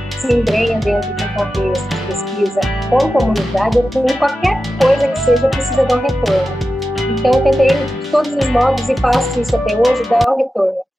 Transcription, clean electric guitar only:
0.00 0.10 B3 loud
0.09 1.17 F#3 soft
0.09 1.19 B3 medium
0.09 1.20 D4 medium
1.17 1.88 G2 medium
1.17 1.91 F#3 medium
1.17 1.91 B3 medium
1.17 1.92 D4 medium
1.89 2.61 G2 medium
1.89 2.64 B3 medium
1.89 2.65 D4 medium
2.61 4.05 A2 medium
2.61 4.07 G3 medium
2.61 4.09 D4 medium
2.66 4.08 E4 medium
4.07 4.78 A2 medium
4.07 4.80 G3 medium
4.07 4.81 D4 medium
4.07 4.81 E4 medium
4.79 5.51 A2 medium
4.79 5.52 G3 medium
4.79 5.52 D4 medium
4.79 5.53 E4 medium
5.52 5.88 G2 medium
5.52 5.89 F#3 medium
5.52 5.88 B3 medium
5.52 5.86 D4 medium
5.87 6.98 B3 soft
5.87 6.99 D4 medium
6.96 7.66 G2 medium
6.96 7.70 B3 medium
6.96 7.70 D4 medium
7.67 8.38 G2 medium
7.67 8.42 B3 medium
7.67 8.44 D4 medium
8.39 9.83 G2 loud
8.39 9.85 F#3 medium
8.39 9.86 B3 loud
8.44 9.87 D4 loud
9.84 10.24 G2 medium
9.84 10.24 F#3 medium
9.84 10.24 B3 medium
9.84 10.24 D4 medium

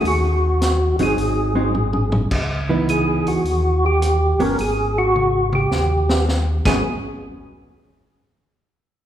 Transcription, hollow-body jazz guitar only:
0.99 1.52 F#3 medium
0.99 1.52 C4 medium
0.99 1.52 D#4 medium
1.55 1.72 F#3 medium
1.55 1.73 C4 medium
1.55 1.73 D#4 medium
2.69 3.41 E3 medium
2.69 3.41 B3 medium
2.69 3.42 D#4 medium
4.40 4.56 F#3 medium
4.40 4.56 B3 medium
4.40 4.57 C#4 medium
6.67 6.83 F#3 soft
6.67 6.83 B3 medium
6.67 6.83 C#4 medium

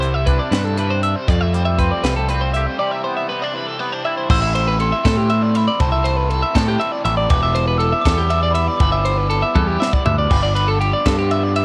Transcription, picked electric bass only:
0.00 0.39 C2 loud
0.51 1.14 G2 medium
1.28 1.90 F2 loud
2.04 2.66 C2 medium
4.30 4.92 A1 loud
5.05 5.67 A2 loud
5.80 6.42 C2 loud
6.55 6.76 A2 loud
7.05 7.26 A1 loud
7.30 7.92 E1 loud
8.05 8.67 E2 medium
8.80 9.42 G1 loud
9.55 9.76 E2 loud
10.06 10.26 D2 loud
10.31 10.93 G1 loud
11.06 11.64 G2 loud

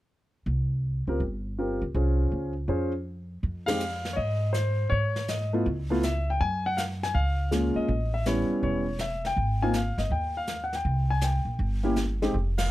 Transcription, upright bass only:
0.46 1.04 C2 medium
1.07 1.20 C#2 medium
1.20 1.78 G1 medium
1.82 1.94 C#2 medium
1.94 2.29 C2 medium
2.32 2.67 C#2 medium
2.68 3.39 F2 medium
3.43 4.14 F2 medium
4.17 4.88 G#2 medium
4.92 5.62 G#2 medium
5.66 6.37 C#2 medium
6.40 7.11 F#2 medium
7.14 7.72 C#2 medium
7.76 muted upright bass stroke soft
7.88 8.46 A1 medium
8.50 muted upright bass stroke soft
8.63 9.33 E1 medium
9.36 9.94 G#1 medium
9.98 10.10 G1 medium
10.10 10.81 D#2 medium
10.85 11.43 C2 medium
11.45 11.58 A#1 medium
11.59 12.30 G1 medium
12.34 12.70 F1 medium

